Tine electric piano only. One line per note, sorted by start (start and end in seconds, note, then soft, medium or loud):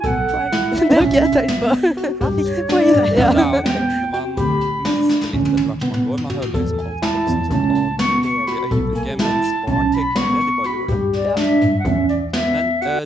0.04 0.35 A4 medium
0.52 0.83 E4 medium
1.00 1.31 C#4 medium
1.49 1.79 B3 medium
1.97 2.12 F#4 medium
2.21 2.51 G4 medium
2.69 3.00 D4 medium
3.18 3.48 C#4 medium
3.66 3.96 B3 medium
4.14 4.29 F#4 medium
4.38 4.68 G4 medium
4.85 5.16 D4 medium
5.34 5.65 C#4 medium
5.83 6.13 B3 medium
6.30 6.45 F#4 medium
6.54 6.85 A4 medium
7.02 7.33 E4 medium
7.52 7.82 C#4 medium
7.99 8.30 B3 medium
8.48 8.63 F#4 medium
8.72 9.02 A4 medium
9.20 9.51 E4 medium
9.68 9.98 C#4 medium
10.16 10.47 B3 medium
10.65 10.80 F#4 medium
10.89 11.20 G4 medium
11.37 11.68 D4 medium
11.86 12.16 C#4 medium
12.34 12.64 B3 medium
12.82 12.97 F#4 medium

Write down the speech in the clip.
et bra poeng. det har ikke jeg tenkt på. da fikk du poeng der. Ja. Det er jo en evne man mister litt etter hvert som man går. Man hører liksom alltid voksne sånn 'Å, nå må vi leve i øyeblikket'. Mm. Mens barn tenker jo ikke det. De bare gjør det. Ja. Men uh,